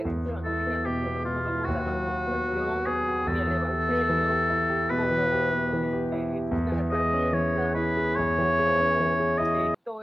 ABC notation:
X:1
M:4/4
L:1/16
Q:1/4=74
K:Ephr
V:1 name="Oboe"
z2 A2 G2 F2 ^F6 ^G2 | A8 B6 z2 | [K:C#m] z2 d2 c2 B2 c6 d2 |]
V:2 name="Grand piano"
E,, B, E B, B,, B, B,, E ^D,, ^F, ^F B, F, F B, F | E,, E, G B, E, G E G B,, E, G B, E, G E G | [K:C#m] E,, E, G C E, G E G E,, E, G C E, G E G |]